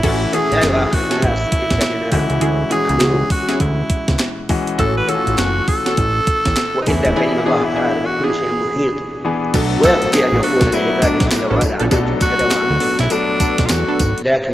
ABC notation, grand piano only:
X:1
M:4/4
L:1/16
Q:"Swing 16ths" 1/4=101
K:Bdor
V:1 name="Grand piano"
[E,A,CF]2 [E,A,CE]6- [E,A,CE] z4 z [E,G,CF]2- | [E,G,CF]2 [E,G,CF]6- [E,G,CF] z4 z [E,G,CF]2 | [E,A,CF]2 [E,A,C^EF]6- [=E,A,C^EF] z4 z [=E,A,CG]2 | [E,B,DG]2 [E,B,DG]6- [E,B,DG] z4 z [E,B,DG]2 |
[F,A,B,DA]6- [F,A,B,DA] z [F,A,B,DB]6- [F,A,B,DB] z | [F,A,B,DA]6- [F,A,B,DA] z [F,A,B,DA]6- [F,A,B,DA] z |]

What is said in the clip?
لا يؤاخذ الناس إلا بما عملوه. وإلا فإن الله تعالى بكل شيء محيط ويكفي أن يقول لعباده جل وعلا عملتم كذا وعملتم كذا. لكن